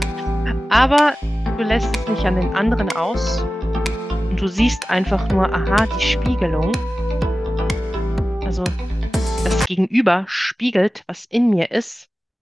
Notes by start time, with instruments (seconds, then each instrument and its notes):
0.02 grand piano E3 G3 B3 G4, soft synth lead G4, finger snap
0.26 analog synth bass A1
0.74 analog synth bass A1, grand piano E5
0.98 grand piano G5, finger snap
1.22 analog synth bass A1
1.46 grand piano E3 A3 C4 G4, clean electric guitar A3, soft synth lead G4
1.70 analog synth bass A1, muted clean electric guitar stroke
1.82 grand piano E3 A3 C4 E4, clean electric guitar C4
1.94 soft synth lead B4, finger snap, muted clean electric guitar stroke
2.07 grand piano E3 A3 C4 G4, clean electric guitar E4
2.18 analog synth bass A1, clean electric guitar D4
2.42 clean electric guitar C4, soft synth lead A4
2.55 muted clean electric guitar stroke
2.66 analog synth bass A1
2.79 clean electric guitar D4, soft synth lead B4
2.90 clean electric guitar C4, finger snap
3.14 analog synth bass A1, grand piano F3 A3 C4 A4, soft synth lead C5, muted clean electric guitar stroke
3.27 clean electric guitar E4
3.38 clean electric guitar F4, soft synth lead A4
3.62 analog synth bass A1, soft synth lead A4, muted clean electric guitar stroke
3.74 grand piano F3 A3 C4 A4, clean electric guitar G4
3.86 grand piano F3 A3 C4 A4, finger snap
4.10 analog synth bass A1, clean electric guitar F4
4.58 analog synth bass A1, clean electric guitar D4, grand piano A5
4.82 grand piano G5, finger snap
4.95 clean electric guitar C4
5.06 analog synth bass A1, grand piano F5, muted clean electric guitar stroke
5.19 clean electric guitar A3
5.30 grand piano G3 B3 D4 B4, clean electric guitar G3, soft synth lead G4, kick
5.54 analog synth bass A1, muted clean electric guitar stroke
5.66 grand piano G3 B3 D4 B4, clean electric guitar B3
5.78 soft synth lead B4, finger snap, muted clean electric guitar stroke, kick
5.90 grand piano G3 B3 D4 B4, clean electric guitar E4
6.02 analog synth bass A1, clean electric guitar D4
6.26 clean electric guitar B3, soft synth lead B4, kick
6.39 muted clean electric guitar stroke
6.50 analog synth bass A1
6.63 clean electric guitar D4
6.74 clean electric guitar B3, finger snap, kick
6.98 analog synth bass A1, muted clean electric guitar stroke
7.11 clean electric guitar D4
7.22 grand piano G3 B3 E4 B4, clean electric guitar E4, soft synth lead A4, kick
7.46 analog synth bass A1, muted clean electric guitar stroke
7.58 grand piano G3 B3 E4 B4, clean electric guitar G4
7.70 grand piano G3 B3 E4 D5, finger snap, kick
7.94 analog synth bass A1, clean electric guitar E4, soft synth lead G4
8.18 kick
8.42 analog synth bass A1, clean electric guitar D4
8.66 finger snap, kick
8.79 clean electric guitar B3
8.90 analog synth bass A1, muted clean electric guitar stroke
9.03 clean electric guitar A3
9.14 analog synth pad E3 G3 A3 C4 G4, grand piano G3 A3 C4 E4 A4, clean electric guitar A3, soft synth lead A4, kick, closed hi-hat, crash, shaker
9.27 closed hi-hat, shaker
9.38 analog synth bass A1, muted clean electric guitar stroke, open hi-hat, shaker
9.50 grand piano G3 A3 C4 E4 A4, clean electric guitar C4, closed hi-hat, shaker
9.62 soft synth lead C5, kick, clap, closed hi-hat, shaker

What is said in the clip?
aber du lässt es nicht an den anderen aus und du siehst einfach nur, aha, die Spiegelung, also das Gegenüber spiegelt, was in mir ist.